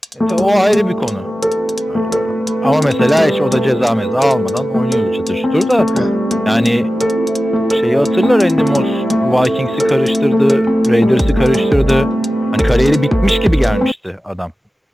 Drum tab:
HH |xx-xx---x---x---|xx-xx---x---x---|xx-xx---x---x---|xx-xx---x---x---|
BD |----------------|----------------|----------------|----------------|

HH |xx-xx---x---x---|xx-xx---x---x---|xx-xx---x---x---|xx-xx---x---x---|
BD |----------------|----------------|----------------|----------------|

HH |xx-xx---x---x---|xx-xx---x---x---|
BD |o-----o---------|o-----o---o-----|